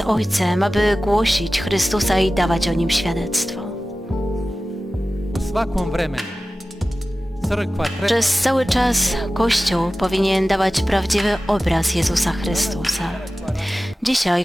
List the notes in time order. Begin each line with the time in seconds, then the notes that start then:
Already playing: G1 G3 A#3 D4 F4 G4 A4 C#5
0.15 G2
0.76 G1 G3 A#3 D4 F4 A4
1.61 G2
1.81 G1
2.01 G1 G3 A#3 D4 F4 G4 A#4
2.43 G3 A#3 D4 F4 C5
4.09 G1 G3 A#3 D4 F4 A4
4.94 G1
5.34 F#1 F#3 A3 C#4 E4 G#4 G#5, kick, closed hi-hat
5.76 F#3 A3 C#4 E4 G#4, closed hi-hat
5.86 A4
6.19 clap, closed hi-hat
6.60 closed hi-hat
6.71 closed hi-hat
6.81 F#1, kick, closed hi-hat
6.91 closed hi-hat
7.01 closed hi-hat
7.42 F#2 F#3 A3 C#4 E4 A4, kick, closed hi-hat
7.86 clap, closed hi-hat
8.26 closed hi-hat
8.67 F#1 F#3 A3 C#4 E4 F#4, kick, closed hi-hat
9.09 F#3 A3 C#4 E4 G#4, closed hi-hat
9.52 clap, closed hi-hat
9.94 closed hi-hat
10.04 closed hi-hat
10.14 closed hi-hat
10.25 closed hi-hat
10.35 closed hi-hat
10.75 C#2 F#3 A3 C#4 E4 A4, kick, closed hi-hat
11.19 E1, clap, closed hi-hat
11.60 C#2, kick, closed hi-hat
12.01 G1 G3 A#3 D4 F4 A4, kick, closed hi-hat
12.42 G3 A#3 D4 F4 A4, closed hi-hat
12.86 clap, closed hi-hat
13.27 closed hi-hat
13.38 closed hi-hat
13.48 G2, kick, closed hi-hat
13.58 closed hi-hat
13.68 closed hi-hat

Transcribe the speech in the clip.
Ojcem, aby głosić Chrystusa i dawać o Nim świadectwo. Przez cały czas Kościół powinien dawać prawdziwy obraz Jezusa Chrystusa. Dzisiaj